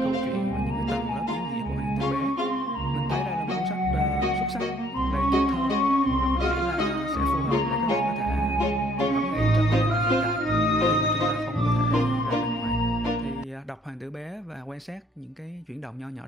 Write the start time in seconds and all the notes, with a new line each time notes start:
Already playing: A3 C4 F4
0.13 C5 F5
0.33 G3 G5
0.50 C#2 G#3 G#5
0.68 A#3 A#5
0.87 G#3 F4 F5
1.08 G#3 G#5
1.27 G#3 A#3 F4 F5 A#5
1.63 C#2 G#3 G#5
2.00 G#3 C#4 F4 F5 C#6
2.38 G#3 C4 F4 F5 C6
2.74 C#2 A#3 A#5
3.10 G#3 A#3 F#4 D#5 G#5
3.47 F#3 A#3 F#4 D#5 F#5
3.85 C#2
4.20 A#3 F#4 D#5
4.59 A#3 F#4 D#5
4.77 A#3 A#5
4.95 C2 C4 C6
5.12 C#4 C#6
5.32 G#3 F#4 D#5
5.50 C4 C6
5.69 G#3 C#4 F#4 D#5 C#6
6.04 C2 C4 C6
6.40 G#3 F4 F#4 D#5 F6
6.78 G#3 D#4 F#4 D#5 D#6
7.14 C#2 C#4 C#6
7.50 G#3 A#3 F4 C#5 A#5
7.88 G#3 F4 C#5 G#5
8.25 C#2
8.60 G#3 F4 C#5
8.98 G#3 C#4 F4 C#5 C#6
9.35 A1 D#4 D#6
9.72 C4 F4 C5
9.90 F4 F6
10.09 C4 F4 C5
10.45 A1 D#4 D#6
10.81 C4 F4 C5
11.20 C4 F4 C5
11.55 A#1 A#2 D4 D6
11.93 C4 D4 F4 A#4 C6
12.30 A#3 D4 F4 A#4 A#5
12.67 A#1
13.05 D4 F4 A#4